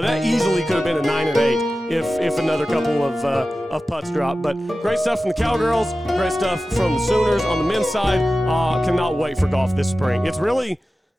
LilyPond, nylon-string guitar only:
\new Staff \with { instrumentName = "Nylon-string guitar" } { \time 4/4 \key ees \minor \tempo 4 = 90 << { r1 | r2. d''16 ees''8. | r1 | r1 | } \\ { ees4 <des' ees' ges'>4 bes4 <des' ees' ges'>4 | bes4 <aes' bes' d''>4 f4 <aes' bes' d''>4 | ees4 <des' ees' ges'>4 bes4 <des' ees' ges'>4 | b,4 <b dis' fis'>4 fis4 <b dis' fis'>4 | } >> }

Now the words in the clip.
That easily could have been a nine and eight if if another couple of uh, of putts dropped. But great stuff from the Cowgirls. Great stuff from the Sooners on the men's side. Uh, cannot wait for golf this spring. It's really,